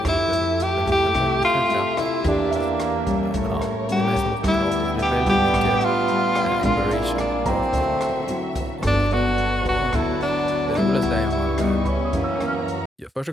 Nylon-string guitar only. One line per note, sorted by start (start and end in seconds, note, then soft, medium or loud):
0.00 0.82 A3 medium
0.00 0.82 E4 medium
0.00 0.83 G4 medium
0.05 1.12 F3 medium
0.86 1.65 A3 medium
0.86 1.65 E4 medium
0.86 1.65 G4 medium
1.14 2.21 C3 medium
1.69 2.20 A3 medium
1.69 2.20 E4 medium
1.69 2.20 G4 medium
2.25 3.06 E3 medium
2.25 2.79 A#3 medium
2.25 2.79 D4 medium
2.25 2.79 G4 medium
3.06 3.84 G3 medium
3.06 3.85 C#4 medium
3.34 4.41 A2 medium
3.89 4.24 G3 medium
3.89 4.24 A#3 medium
3.89 4.24 C#4 medium
4.43 5.51 D3 medium
4.43 4.98 G3 medium
5.26 6.04 G3 medium
5.26 6.04 F4 medium
5.54 6.61 A2 medium
6.08 6.43 G3 medium
6.08 6.44 F4 medium
6.63 7.70 A#2 medium
6.63 7.41 G#3 medium
6.63 7.41 C4 medium
6.63 7.41 D4 medium
7.46 8.24 F#3 medium
7.46 8.24 C4 medium
7.46 8.24 E4 medium
7.73 8.80 D3 medium
8.29 8.79 F#3 medium
8.29 8.79 C4 medium
8.29 8.79 E4 medium
8.84 9.00 B3 medium
8.84 9.00 F#4 medium
8.84 9.00 A4 medium
9.11 9.89 B3 medium
9.11 9.89 F#4 medium
9.11 9.90 A4 medium
9.94 11.01 D3 medium
9.94 10.49 B3 soft
9.94 10.49 F#4 soft
9.94 10.49 A4 medium
10.77 11.54 G3 medium
10.77 11.55 B3 medium
10.77 11.55 E4 medium
11.04 12.11 C#3 medium
11.59 11.96 G3 medium
11.59 11.96 B3 medium
11.59 11.96 E4 medium
12.14 12.86 F#2 medium
12.14 12.37 E3 medium
12.14 12.37 A#3 medium
12.14 12.37 C#4 medium
12.41 12.86 E3 medium
12.41 12.86 A#3 medium
12.41 12.86 C#4 medium